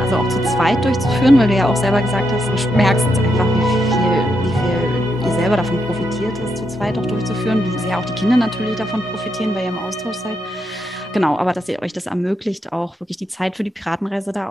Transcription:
Already playing: B1 F#2 F#3 B3 F#4 B4 D#5
0.16 B3 B5
0.44 B3 F#4 B4 G#5
0.73 F#2
1.04 B1 G#3 B4 F#5
1.33 B2
1.61 G#3 B3 G#4 B4 E5
1.91 B3
2.19 B3 G#4 B4
2.48 B2
2.74 B1 A3 B4 D#5
3.05 F#2
3.33 A3 F#4 B4
3.61 A3 B5
3.92 A3 F#4 B4 G#5
4.25 F#2
4.55 B1 G#3 B4 F#5
4.89 B2
5.22 G#3 E4 B4 E5
5.61 G#3
5.99 G#3 E4 B4
6.40 B2
6.80 B1 F#3 B4 D#5
6.89 B2
6.97 F#3
7.03 D#4
7.10 B4
7.18 D#5

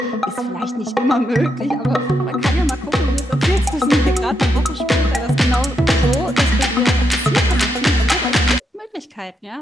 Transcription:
0.13 A3
0.23 high woodblock, low woodblock
0.38 B3
0.62 B3, high woodblock
0.87 A3
0.97 cross-stick, low woodblock
1.11 B3, high woodblock
1.36 B3, mid tom, high woodblock
1.46 high woodblock
1.60 A3
1.70 D4, low woodblock
1.85 B3, mid tom
1.95 B3, cross-stick, high woodblock
2.09 F#4, mid tom
2.20 F#4
2.34 B3, high woodblock
2.44 kick, clap, high woodblock
2.59 B3
2.69 closed hi-hat
2.84 A3
2.93 kick, cross-stick, clap, high woodblock, low woodblock
3.08 B3
3.18 closed hi-hat, shaker
3.32 B3, mid tom, high woodblock
3.43 kick, clap
3.57 A3, closed hi-hat
3.67 closed hi-hat, low woodblock
3.82 B3, high woodblock, shaker
3.92 kick, cross-stick, clap
4.06 B3 F#4, shaker
4.17 F#4, closed hi-hat, high woodblock
4.31 A3
4.41 kick, clap, low woodblock
4.55 B3, shaker
4.66 closed hi-hat, high woodblock
4.80 B3 E4
4.90 E4, kick, cross-stick, clap
5.05 A3, high woodblock
5.15 closed hi-hat, high woodblock, low woodblock, shaker
5.29 B3, mid tom
5.39 kick, clap
5.54 B3, closed hi-hat, high woodblock
5.64 closed hi-hat
5.78 A3 E4, kick, mid tom
5.88 E4, kick, cross-stick, clap, high woodblock, low woodblock
6.03 B3, mid tom, shaker
6.13 closed hi-hat
6.28 B3, shaker
6.38 kick, clap, high woodblock
6.52 A3, high woodblock
6.62 clap, closed hi-hat, low woodblock
6.77 B3, high woodblock
6.87 kick, clap
7.01 B3
7.12 clap, closed hi-hat, shaker
7.26 A3, mid tom, high woodblock
7.36 kick, clap, low woodblock
7.51 B3, closed hi-hat
7.61 clap, closed hi-hat, high woodblock
7.75 B3, shaker
7.85 kick, clap, high woodblock
8.00 A3, shaker
8.10 clap, closed hi-hat, high woodblock, low woodblock
8.24 B3
8.35 kick, clap
8.49 B3, clap, high woodblock, shaker

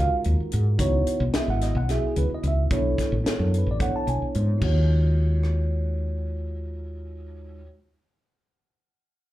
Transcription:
Already playing: G#3 D#4
0.00 F4 F#4 A#4 F5
0.24 D#2, closed hi-hat
0.40 muted fretless electric bass stroke
0.52 G#2, closed hi-hat
0.78 C#2 B3 D#4 E4 F#4 C#5, kick, closed hi-hat
1.06 muted fretless electric bass stroke, closed hi-hat
1.20 B1
1.33 B3 E4 F#4 D#5 E5, snare, closed hi-hat
1.48 G#1 F#5
1.61 D#5, snare, closed hi-hat
1.75 B1 F#5
1.88 B3 D#4 E4 F#4 G#4 E5, snare, closed hi-hat
2.07 G#4
2.16 C#2 B4, closed hi-hat
2.30 muted fretless electric bass stroke
2.34 D#5
2.43 C#2, closed hi-hat
2.48 E5
2.71 B1 B3 D4 E4 A4 C#5, kick, closed hi-hat
2.98 kick, snare, closed hi-hat
3.12 A1
3.24 B3 D4 E4 A4 C#5, muted fretless electric bass stroke, snare, closed hi-hat
3.39 F#2 A#4
3.54 closed hi-hat
3.58 B4
3.66 A1
3.71 D5
3.78 B3 D4 E4 A4 C#5 F#5, kick, closed hi-hat
3.96 A5
4.07 B1 G#5, closed hi-hat
4.22 muted fretless electric bass stroke
4.35 G#2, closed hi-hat
4.56 G#3 D#4 F4
4.62 D#2 F#4 C#5, kick, crash
5.43 cross-stick

